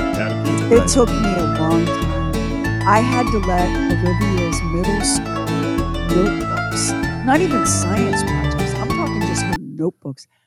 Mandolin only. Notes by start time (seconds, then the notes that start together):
0.00 F5
0.13 E5
0.30 D5
0.44 C#5
0.61 B4
0.76 C#5
0.93 D5
1.07 E5
1.24 F5
1.39 E5
1.55 D5
1.70 C#5
1.87 C#5
2.64 A5
2.81 B5
2.96 C#6
3.12 D6
3.27 C#6
3.43 B5
3.58 A5
3.75 G5
3.90 A5
4.06 B5
4.21 C#6
4.37 D6
4.52 C#6
4.84 A5
5.00 F#5
5.15 G5
5.26 E5
5.36 C#5
5.47 A4
5.63 B4
5.78 C#5
5.94 D5
6.09 E5
6.26 F5
6.41 E5
6.57 F5
6.71 F#5
6.88 G5
7.03 A5
7.51 E5
7.65 D5
7.82 E5
7.96 G5
8.13 A5
8.27 B5
8.44 D5
8.59 G5
8.75 B5
8.90 C#6
9.06 B5
9.21 A5
9.37 G5
9.52 A5